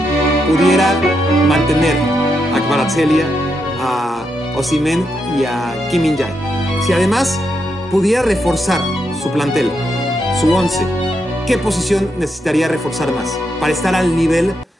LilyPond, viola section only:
\new Staff \with { instrumentName = "Viola section" } { \time 2/4 \key b \minor \tempo 4 = 118 << { d''4 d''4 | cis''4 d''4 | d''4 cis''4 | cis''4 cis''8 r8 |
fis'2 | gis'4 gis'4 | e'2 | fis'4. r8 |
fis'2 | gis'2 | e'4 fis'4 | fis'4. r8 |
d'2~ | d'2 | } \\ { b'4 b'4 | ais'4 b'4 | b'4 cis''4 | b'4 ais'8 r8 |
b2 | b4 gis4 | b2 | cis'4. r8 |
b2~ | b2 | b4 cis'4 | d'4. r8 |
b2~ | b2 | } >> }